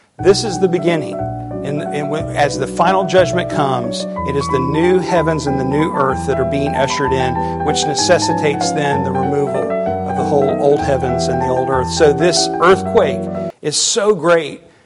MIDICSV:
0, 0, Header, 1, 2, 480
1, 0, Start_track
1, 0, Key_signature, 2, "minor"
1, 0, Tempo, 330579
1, 295, Time_signature, 3, 2, 24, 8
1, 7494, Tempo, 312500
1, 16614, Tempo, 324324
1, 20172, End_track
2, 0, Start_track
2, 0, Title_t, "Grand piano"
2, 0, Program_c, 0, 0
2, 276, Note_on_c, 0, 78, 54
2, 290, Note_on_c, 0, 35, 33
2, 539, Control_c, 0, 64, 127
2, 650, Note_off_c, 0, 78, 0
2, 653, Note_on_c, 0, 79, 52
2, 764, Note_off_c, 0, 35, 0
2, 772, Note_on_c, 0, 78, 53
2, 778, Note_off_c, 0, 79, 0
2, 787, Note_on_c, 0, 54, 25
2, 791, Note_on_c, 0, 62, 25
2, 800, Note_on_c, 0, 66, 31
2, 805, Control_c, 0, 64, 0
2, 1135, Note_on_c, 0, 76, 51
2, 1142, Note_off_c, 0, 78, 0
2, 1224, Note_off_c, 0, 54, 0
2, 1226, Note_off_c, 0, 62, 0
2, 1231, Note_off_c, 0, 66, 0
2, 1264, Note_off_c, 0, 76, 0
2, 1269, Note_on_c, 0, 74, 51
2, 1280, Note_on_c, 0, 54, 26
2, 1289, Note_on_c, 0, 62, 28
2, 1298, Note_on_c, 0, 66, 29
2, 1633, Note_off_c, 0, 74, 0
2, 1637, Note_on_c, 0, 76, 50
2, 1707, Note_off_c, 0, 54, 0
2, 1711, Note_off_c, 0, 62, 0
2, 1716, Note_off_c, 0, 66, 0
2, 1724, Note_on_c, 0, 78, 55
2, 1741, Note_on_c, 0, 34, 33
2, 1750, Note_off_c, 0, 76, 0
2, 1984, Control_c, 0, 64, 127
2, 2189, Note_on_c, 0, 74, 54
2, 2194, Note_off_c, 0, 34, 0
2, 2199, Note_off_c, 0, 78, 0
2, 2208, Note_on_c, 0, 54, 27
2, 2215, Note_on_c, 0, 61, 26
2, 2224, Note_on_c, 0, 66, 28
2, 2228, Control_c, 0, 64, 0
2, 2564, Note_off_c, 0, 74, 0
2, 2569, Note_on_c, 0, 76, 44
2, 2648, Note_off_c, 0, 54, 0
2, 2652, Note_off_c, 0, 61, 0
2, 2656, Note_off_c, 0, 66, 0
2, 2695, Note_on_c, 0, 78, 55
2, 2696, Note_off_c, 0, 76, 0
2, 2707, Note_on_c, 0, 54, 27
2, 2712, Note_on_c, 0, 61, 27
2, 2717, Note_on_c, 0, 66, 30
2, 2937, Note_on_c, 0, 76, 52
2, 2942, Note_off_c, 0, 78, 0
2, 3138, Note_off_c, 0, 54, 0
2, 3141, Note_off_c, 0, 61, 0
2, 3144, Note_off_c, 0, 66, 0
2, 3171, Note_on_c, 0, 74, 53
2, 3179, Note_off_c, 0, 76, 0
2, 3193, Note_on_c, 0, 35, 36
2, 3463, Control_c, 0, 64, 127
2, 3529, Note_on_c, 0, 71, 52
2, 3542, Note_off_c, 0, 74, 0
2, 3664, Note_off_c, 0, 35, 0
2, 3673, Note_on_c, 0, 54, 27
2, 3684, Note_on_c, 0, 62, 28
2, 3689, Note_on_c, 0, 66, 30
2, 4032, Note_off_c, 0, 71, 0
2, 4041, Note_on_c, 0, 74, 47
2, 4112, Note_off_c, 0, 54, 0
2, 4118, Note_off_c, 0, 62, 0
2, 4121, Note_off_c, 0, 66, 0
2, 4142, Note_on_c, 0, 76, 58
2, 4160, Note_off_c, 0, 74, 0
2, 4165, Note_on_c, 0, 54, 29
2, 4170, Note_on_c, 0, 62, 29
2, 4175, Note_on_c, 0, 66, 32
2, 4179, Control_c, 0, 64, 0
2, 4373, Note_on_c, 0, 78, 54
2, 4385, Note_off_c, 0, 76, 0
2, 4580, Note_off_c, 0, 54, 0
2, 4583, Note_off_c, 0, 62, 0
2, 4586, Note_off_c, 0, 66, 0
2, 4600, Note_on_c, 0, 76, 58
2, 4613, Note_off_c, 0, 78, 0
2, 4617, Note_on_c, 0, 35, 38
2, 4837, Note_on_c, 0, 74, 57
2, 4846, Note_off_c, 0, 76, 0
2, 4866, Control_c, 0, 64, 127
2, 5078, Note_on_c, 0, 76, 52
2, 5084, Note_off_c, 0, 35, 0
2, 5092, Note_off_c, 0, 74, 0
2, 5099, Note_on_c, 0, 54, 29
2, 5099, Note_on_c, 0, 62, 29
2, 5105, Note_on_c, 0, 66, 32
2, 5121, Control_c, 0, 64, 0
2, 5460, Note_off_c, 0, 76, 0
2, 5461, Note_on_c, 0, 74, 53
2, 5542, Note_off_c, 0, 54, 0
2, 5543, Note_off_c, 0, 62, 0
2, 5546, Note_off_c, 0, 66, 0
2, 5569, Note_on_c, 0, 73, 57
2, 5587, Note_on_c, 0, 54, 29
2, 5588, Note_off_c, 0, 74, 0
2, 5593, Note_on_c, 0, 66, 34
2, 5595, Note_on_c, 0, 62, 29
2, 5808, Note_on_c, 0, 74, 57
2, 5818, Note_off_c, 0, 73, 0
2, 6008, Note_off_c, 0, 54, 0
2, 6011, Note_off_c, 0, 66, 0
2, 6013, Note_off_c, 0, 62, 0
2, 6041, Note_on_c, 0, 83, 61
2, 6047, Note_off_c, 0, 74, 0
2, 6065, Note_on_c, 0, 40, 38
2, 6368, Control_c, 0, 64, 127
2, 6398, Note_on_c, 0, 85, 62
2, 6400, Note_off_c, 0, 83, 0
2, 6519, Note_off_c, 0, 40, 0
2, 6519, Note_on_c, 0, 83, 64
2, 6525, Note_off_c, 0, 85, 0
2, 6534, Note_on_c, 0, 52, 31
2, 6542, Note_on_c, 0, 62, 30
2, 6544, Note_on_c, 0, 67, 32
2, 6887, Note_on_c, 0, 81, 59
2, 6888, Note_off_c, 0, 83, 0
2, 6968, Note_off_c, 0, 52, 0
2, 6973, Note_off_c, 0, 62, 0
2, 6974, Note_off_c, 0, 67, 0
2, 7010, Note_on_c, 0, 79, 58
2, 7011, Note_off_c, 0, 81, 0
2, 7027, Control_c, 0, 64, 0
2, 7027, Note_on_c, 0, 52, 31
2, 7035, Note_on_c, 0, 62, 31
2, 7041, Note_on_c, 0, 67, 36
2, 7374, Note_off_c, 0, 79, 0
2, 7377, Note_on_c, 0, 81, 58
2, 7451, Note_off_c, 0, 52, 0
2, 7456, Note_off_c, 0, 62, 0
2, 7459, Note_off_c, 0, 67, 0
2, 7476, Note_on_c, 0, 83, 63
2, 7493, Note_off_c, 0, 81, 0
2, 7497, Note_on_c, 0, 39, 42
2, 7779, Control_c, 0, 64, 127
2, 7960, Note_off_c, 0, 39, 0
2, 7964, Note_off_c, 0, 83, 0
2, 7964, Note_on_c, 0, 79, 65
2, 7981, Note_on_c, 0, 54, 34
2, 7994, Note_on_c, 0, 59, 34
2, 7997, Note_on_c, 0, 71, 34
2, 8335, Note_off_c, 0, 79, 0
2, 8335, Note_on_c, 0, 81, 51
2, 8420, Note_off_c, 0, 54, 0
2, 8427, Note_off_c, 0, 59, 0
2, 8429, Note_off_c, 0, 71, 0
2, 8450, Note_on_c, 0, 83, 67
2, 8462, Note_off_c, 0, 81, 0
2, 8463, Note_on_c, 0, 54, 32
2, 8473, Note_on_c, 0, 59, 33
2, 8477, Note_on_c, 0, 71, 35
2, 8483, Control_c, 0, 64, 0
2, 8692, Note_on_c, 0, 81, 64
2, 8704, Note_off_c, 0, 83, 0
2, 8899, Note_off_c, 0, 54, 0
2, 8905, Note_off_c, 0, 59, 0
2, 8907, Note_off_c, 0, 71, 0
2, 8931, Note_on_c, 0, 79, 68
2, 8939, Note_off_c, 0, 81, 0
2, 8949, Note_on_c, 0, 40, 44
2, 9261, Control_c, 0, 64, 127
2, 9284, Note_on_c, 0, 76, 68
2, 9297, Note_off_c, 0, 79, 0
2, 9414, Note_off_c, 0, 40, 0
2, 9434, Note_on_c, 0, 55, 34
2, 9445, Note_on_c, 0, 59, 34
2, 9452, Note_on_c, 0, 71, 36
2, 9785, Note_off_c, 0, 76, 0
2, 9804, Note_on_c, 0, 79, 65
2, 9874, Note_off_c, 0, 55, 0
2, 9881, Note_off_c, 0, 59, 0
2, 9884, Note_off_c, 0, 71, 0
2, 9924, Note_off_c, 0, 79, 0
2, 9930, Note_on_c, 0, 81, 71
2, 9943, Control_c, 0, 64, 0
2, 9946, Note_on_c, 0, 55, 34
2, 9952, Note_on_c, 0, 59, 34
2, 9959, Note_on_c, 0, 71, 40
2, 10160, Note_on_c, 0, 83, 73
2, 10168, Note_off_c, 0, 81, 0
2, 10362, Note_off_c, 0, 55, 0
2, 10365, Note_off_c, 0, 59, 0
2, 10369, Note_off_c, 0, 71, 0
2, 10390, Note_on_c, 0, 81, 78
2, 10393, Note_off_c, 0, 83, 0
2, 10413, Note_on_c, 0, 40, 48
2, 10620, Note_on_c, 0, 79, 72
2, 10626, Note_off_c, 0, 81, 0
2, 10707, Control_c, 0, 64, 127
2, 10861, Note_on_c, 0, 81, 73
2, 10866, Note_off_c, 0, 40, 0
2, 10867, Note_off_c, 0, 79, 0
2, 10875, Note_on_c, 0, 55, 36
2, 10884, Note_on_c, 0, 59, 34
2, 10887, Note_on_c, 0, 71, 38
2, 11232, Note_off_c, 0, 81, 0
2, 11241, Note_on_c, 0, 79, 66
2, 11314, Note_off_c, 0, 55, 0
2, 11319, Note_off_c, 0, 59, 0
2, 11321, Note_off_c, 0, 71, 0
2, 11349, Note_on_c, 0, 78, 73
2, 11362, Note_off_c, 0, 79, 0
2, 11367, Note_on_c, 0, 55, 37
2, 11367, Note_on_c, 0, 59, 34
2, 11373, Note_on_c, 0, 71, 38
2, 11384, Control_c, 0, 64, 0
2, 11585, Note_on_c, 0, 79, 70
2, 11601, Note_off_c, 0, 78, 0
2, 11802, Note_off_c, 0, 55, 0
2, 11802, Note_off_c, 0, 59, 0
2, 11805, Note_off_c, 0, 71, 0
2, 11829, Note_on_c, 0, 80, 73
2, 11836, Note_off_c, 0, 79, 0
2, 11847, Note_on_c, 0, 44, 49
2, 12111, Control_c, 0, 64, 127
2, 12188, Note_off_c, 0, 80, 0
2, 12188, Note_on_c, 0, 81, 75
2, 12301, Note_off_c, 0, 44, 0
2, 12301, Note_on_c, 0, 80, 73
2, 12310, Note_off_c, 0, 81, 0
2, 12320, Note_on_c, 0, 53, 37
2, 12327, Note_on_c, 0, 61, 37
2, 12334, Note_on_c, 0, 71, 40
2, 12669, Note_off_c, 0, 80, 0
2, 12676, Note_on_c, 0, 78, 66
2, 12753, Note_off_c, 0, 53, 0
2, 12757, Note_off_c, 0, 61, 0
2, 12760, Note_off_c, 0, 71, 0
2, 12789, Note_on_c, 0, 77, 73
2, 12798, Note_off_c, 0, 78, 0
2, 12809, Note_on_c, 0, 53, 36
2, 12816, Note_on_c, 0, 61, 38
2, 12819, Control_c, 0, 64, 0
2, 12823, Note_on_c, 0, 71, 41
2, 13150, Note_off_c, 0, 77, 0
2, 13153, Note_on_c, 0, 80, 72
2, 13228, Note_off_c, 0, 53, 0
2, 13232, Note_off_c, 0, 61, 0
2, 13236, Note_off_c, 0, 71, 0
2, 13253, Note_on_c, 0, 81, 75
2, 13268, Note_off_c, 0, 80, 0
2, 13270, Note_on_c, 0, 42, 48
2, 13511, Control_c, 0, 64, 127
2, 13614, Note_off_c, 0, 81, 0
2, 13618, Note_on_c, 0, 79, 74
2, 13730, Note_off_c, 0, 42, 0
2, 13741, Note_off_c, 0, 79, 0
2, 13743, Note_on_c, 0, 78, 74
2, 13756, Note_on_c, 0, 54, 36
2, 13762, Control_c, 0, 64, 0
2, 13765, Note_on_c, 0, 61, 38
2, 13773, Note_on_c, 0, 69, 40
2, 14109, Note_on_c, 0, 76, 63
2, 14110, Note_off_c, 0, 78, 0
2, 14191, Note_off_c, 0, 54, 0
2, 14197, Note_off_c, 0, 61, 0
2, 14201, Note_off_c, 0, 69, 0
2, 14226, Note_on_c, 0, 74, 74
2, 14233, Note_off_c, 0, 76, 0
2, 14246, Note_on_c, 0, 54, 38
2, 14251, Note_on_c, 0, 61, 36
2, 14256, Note_on_c, 0, 69, 42
2, 14468, Note_on_c, 0, 76, 76
2, 14472, Note_off_c, 0, 74, 0
2, 14668, Note_off_c, 0, 54, 0
2, 14670, Note_off_c, 0, 61, 0
2, 14673, Note_off_c, 0, 69, 0
2, 14704, Note_off_c, 0, 76, 0
2, 14713, Note_on_c, 0, 78, 76
2, 14724, Note_on_c, 0, 42, 48
2, 14954, Control_c, 0, 64, 127
2, 15065, Note_off_c, 0, 78, 0
2, 15071, Note_on_c, 0, 79, 71
2, 15178, Note_off_c, 0, 42, 0
2, 15180, Note_on_c, 0, 78, 73
2, 15189, Note_off_c, 0, 79, 0
2, 15206, Note_on_c, 0, 51, 37
2, 15210, Note_on_c, 0, 59, 36
2, 15219, Note_on_c, 0, 69, 39
2, 15548, Note_off_c, 0, 78, 0
2, 15565, Note_on_c, 0, 76, 68
2, 15635, Note_off_c, 0, 51, 0
2, 15637, Note_off_c, 0, 59, 0
2, 15643, Note_off_c, 0, 69, 0
2, 15672, Note_on_c, 0, 75, 72
2, 15679, Note_off_c, 0, 76, 0
2, 15684, Note_on_c, 0, 51, 36
2, 15689, Control_c, 0, 64, 0
2, 15698, Note_on_c, 0, 59, 36
2, 15705, Note_on_c, 0, 69, 40
2, 16025, Note_on_c, 0, 78, 66
2, 16027, Note_off_c, 0, 75, 0
2, 16102, Note_off_c, 0, 51, 0
2, 16110, Note_off_c, 0, 59, 0
2, 16114, Note_off_c, 0, 69, 0
2, 16141, Note_off_c, 0, 78, 0
2, 16141, Note_on_c, 0, 79, 76
2, 16158, Note_on_c, 0, 40, 46
2, 16398, Control_c, 0, 64, 127
2, 16489, Note_on_c, 0, 78, 67
2, 16493, Note_off_c, 0, 79, 0
2, 16594, Note_on_c, 0, 76, 67
2, 16607, Note_off_c, 0, 40, 0
2, 16611, Note_off_c, 0, 78, 0
2, 16616, Note_on_c, 0, 52, 35
2, 16622, Note_on_c, 0, 59, 35
2, 16631, Note_on_c, 0, 67, 38
2, 16955, Note_off_c, 0, 76, 0
2, 16958, Note_on_c, 0, 79, 65
2, 17038, Note_off_c, 0, 52, 0
2, 17042, Note_off_c, 0, 59, 0
2, 17047, Note_off_c, 0, 67, 0
2, 17069, Note_on_c, 0, 81, 76
2, 17075, Note_on_c, 0, 52, 35
2, 17081, Note_off_c, 0, 79, 0
2, 17087, Note_on_c, 0, 59, 34
2, 17095, Note_on_c, 0, 67, 39
2, 17106, Control_c, 0, 64, 0
2, 17304, Note_on_c, 0, 79, 71
2, 17315, Note_off_c, 0, 81, 0
2, 17502, Note_off_c, 0, 52, 0
2, 17509, Note_off_c, 0, 59, 0
2, 17513, Note_off_c, 0, 67, 0
2, 17537, Note_on_c, 0, 81, 74
2, 17545, Note_off_c, 0, 79, 0
2, 17554, Note_on_c, 0, 40, 44
2, 17800, Control_c, 0, 64, 127
2, 17895, Note_off_c, 0, 81, 0
2, 17899, Note_on_c, 0, 79, 59
2, 17993, Note_on_c, 0, 78, 66
2, 18009, Note_off_c, 0, 40, 0
2, 18020, Note_off_c, 0, 79, 0
2, 18020, Note_on_c, 0, 52, 33
2, 18023, Note_on_c, 0, 61, 34
2, 18025, Note_on_c, 0, 67, 38
2, 18037, Control_c, 0, 64, 0
2, 18245, Note_on_c, 0, 76, 63
2, 18250, Note_off_c, 0, 78, 0
2, 18461, Note_off_c, 0, 52, 0
2, 18463, Note_off_c, 0, 61, 0
2, 18464, Note_off_c, 0, 67, 0
2, 18489, Note_on_c, 0, 78, 69
2, 18502, Note_off_c, 0, 76, 0
2, 18504, Note_on_c, 0, 52, 34
2, 18509, Note_on_c, 0, 61, 32
2, 18513, Note_on_c, 0, 67, 37
2, 18740, Note_on_c, 0, 79, 62
2, 18745, Note_off_c, 0, 78, 0
2, 18940, Note_off_c, 0, 52, 0
2, 18943, Note_off_c, 0, 61, 0
2, 18945, Note_off_c, 0, 67, 0
2, 18975, Note_on_c, 0, 78, 70
2, 18984, Note_off_c, 0, 79, 0
2, 18987, Note_on_c, 0, 42, 38
2, 19214, Note_on_c, 0, 76, 60
2, 19216, Note_off_c, 0, 78, 0
2, 19253, Control_c, 0, 64, 127
2, 19447, Note_off_c, 0, 42, 0
2, 19457, Note_on_c, 0, 73, 56
2, 19459, Note_off_c, 0, 76, 0
2, 19468, Note_on_c, 0, 52, 29
2, 19473, Note_on_c, 0, 58, 30
2, 19482, Note_on_c, 0, 66, 32
2, 19826, Note_on_c, 0, 74, 50
2, 19831, Note_off_c, 0, 73, 0
2, 19913, Note_off_c, 0, 52, 0
2, 19916, Note_off_c, 0, 58, 0
2, 19921, Note_off_c, 0, 66, 0
2, 19942, Note_on_c, 0, 76, 55
2, 19957, Note_off_c, 0, 74, 0
2, 19959, Note_on_c, 0, 52, 29
2, 19965, Note_on_c, 0, 58, 29
2, 19975, Note_on_c, 0, 66, 30
2, 19978, Control_c, 0, 64, 0
2, 20172, Note_off_c, 0, 52, 0
2, 20172, Note_off_c, 0, 58, 0
2, 20172, Note_off_c, 0, 66, 0
2, 20172, Note_off_c, 0, 76, 0
2, 20172, End_track
0, 0, End_of_file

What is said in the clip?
This is the beginning. In, in, as the final judgment comes, it is the new heavens and the new earth that are being ushered in, which necessitates then the removal of the whole old heavens and the old earth. So this earthquake is so great